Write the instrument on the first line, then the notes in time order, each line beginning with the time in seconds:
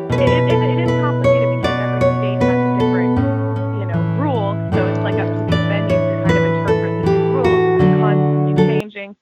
nylon-string guitar
Already playing: E3 E4 G4 C#5
0.09 B2 B4
0.18 C#5
0.27 B4
0.50 A4
0.86 E4 B4
1.24 C#5
1.63 B2 D5
2.01 C#5
2.40 B3 B4
2.80 A4
3.16 A2 C#4
3.56 C#4
3.93 E3
4.35 E4
4.72 A2 E3 D4 E4 A4
5.12 A4
5.48 E3 D5
5.89 C#5
6.25 E3 B4
6.68 A4
7.03 E3 G4
7.44 F#4
7.79 D3 F#3 A3 D4
8.56 F#3 A4